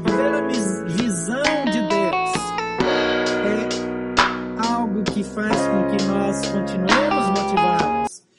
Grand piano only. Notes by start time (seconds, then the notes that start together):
0.05 A3 E4 G#4
0.11 B4 C5
0.20 C#5
2.78 B2 B3 D4
2.84 A#4 C#5
2.88 D#4
5.50 C#3 C#4
5.55 F4 C5 D#5